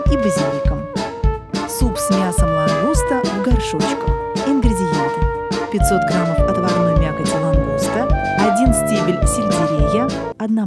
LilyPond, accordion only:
\new Staff \with { instrumentName = "Accordion" } { \time 2/4 \key d \minor \tempo 4 = 105 r8 <cis' e' a'>8 r8 <cis' e' a'>8 | r8 <d' f' a'>8 r8 <d' f' a'>8 | r8 <b e' gis'>8 r8 <b e' gis'>8 | r8 <cis' e' a'>8 r8 <cis' e' a'>8 |
r8 <d' f' bes'>8 r8 <d' f' bes'>8 | r8 <d' f' a'>8 r8 <d' f' a'>8 | r8 <cis' e' a'>8 r8 <cis' e' a'>8 | r8 <bes d' g'>8 r8 <bes d' g'>8 |
r8 <a d' f'>8 r8 <a cis' e'>8 | }